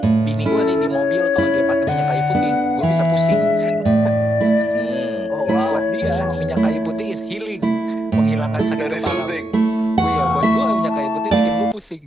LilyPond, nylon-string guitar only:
\new Staff \with { instrumentName = "Nylon-string guitar" } { \time 4/4 \key a \major \tempo 4 = 62 << { r1 | r1 | r8 a'8 cis''4 fis''8 e''4 d''8 | } \\ { a,8 <cis' e'>4 <cis' e'>8 d8 <b d'>8 e8 <gis d'>8 | a,8 <a e'>4 <a e'>8 e,8 <a e'>4 <a e'>8 | a,8 <a e'>4 <a e'>8 e,8 <a e'>4 <a e'>8 | } >> }